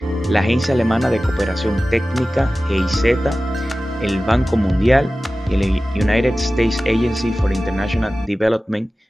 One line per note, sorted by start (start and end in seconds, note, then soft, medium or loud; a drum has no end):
0.00 0.23 D2 loud
0.00 2.88 F3 medium
0.00 2.90 F3 medium
0.00 2.89 C4 medium
0.00 2.90 D4 medium
0.00 2.91 E4 medium
0.00 2.95 A4 medium
0.00 2.90 D5 medium
0.00 5.97 C6 medium
0.24 1.20 F2 loud
0.24 closed hi-hat medium
0.62 0.99 A6 loud
0.62 finger snap loud
0.62 closed hi-hat medium
1.01 1.25 G6 medium
1.01 closed hi-hat medium
1.23 1.76 D2 medium
1.23 1.40 F6 medium
1.23 kick loud
1.40 1.80 A6 loud
1.40 closed hi-hat medium
1.78 2.36 F2 loud
1.78 1.93 G6 loud
1.78 kick medium
2.16 2.74 F6 medium
2.16 finger snap loud
2.16 closed hi-hat medium
2.39 2.55 A2 loud
2.39 kick medium
2.55 2.92 D2 loud
2.55 closed hi-hat medium
2.78 2.94 F6 medium
2.90 4.27 C2 loud
2.90 5.96 G3 medium
2.90 8.27 A#3 medium
2.90 5.96 C4 medium
2.90 5.97 D4 medium
2.90 5.98 E5 medium
2.90 3.50 E6 medium
2.90 kick loud
2.90 closed hi-hat medium
2.95 5.98 E4 medium
2.95 5.99 A#4 medium
3.32 closed hi-hat medium
3.55 5.04 G6 medium
3.70 finger snap loud
3.70 closed hi-hat medium
4.09 closed hi-hat medium
4.31 4.68 E2 medium
4.31 kick loud
4.47 closed hi-hat medium
4.70 5.26 C3 loud
4.70 kick loud
4.86 kick medium
5.24 5.46 A#1 loud
5.24 finger snap loud
5.24 closed hi-hat medium
5.47 5.62 C2 loud
5.47 kick medium
5.63 6.00 C2 loud
5.63 kick medium
5.63 closed hi-hat medium
5.98 6.38 A#1 loud
5.98 8.27 A#3 medium
5.98 8.27 C4 medium
5.98 8.27 D4 medium
5.98 8.27 A5 medium
5.98 8.27 D6 medium
5.98 kick loud
5.98 closed hi-hat medium
6.03 8.27 F4 medium
6.03 8.27 A4 medium
6.39 7.02 A#1 loud
6.39 closed hi-hat medium
6.77 finger snap loud
6.77 closed hi-hat medium
7.01 7.19 D2 loud
7.16 7.38 A#1 loud
7.16 closed hi-hat medium
7.39 7.91 A#1 medium
7.39 kick loud
7.55 closed hi-hat medium
7.93 8.27 A#1 loud
7.93 kick medium